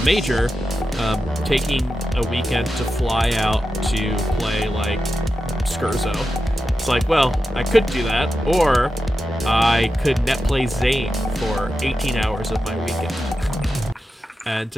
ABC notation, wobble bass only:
X:1
M:4/4
L:1/16
Q:1/4=138
K:Em
V:1 name="Wobble bass" clef=bass
E,,,2 F,,,3 F,,,2 E,,,4 D,,2 E,,,3 | z4 E,,2 B,,,8 E,,,2 | E,,,2 F,,,3 F,,,2 E,,,4 D,,2 E,,,3 | E,,,4 E,,2 G,,,2 E,,,4 B,,,4 |
E,,,2 F,,,3 F,,,2 E,,,4 D,,2 E,,,3 | E,,,4 E,,2 B,,,8 E,,,2 | E,,,2 F,,,3 F,,,2 E,,,4 D,,2 E,,,3 | E,,,4 E,,2 E,,4 E,,, E,,,2 E,,,3 |]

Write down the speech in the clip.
major, um, taking a weekend to fly out to play like Skurzo, it's like, well, I could do that, or I could net play Zain for 18 hours of my weekend. and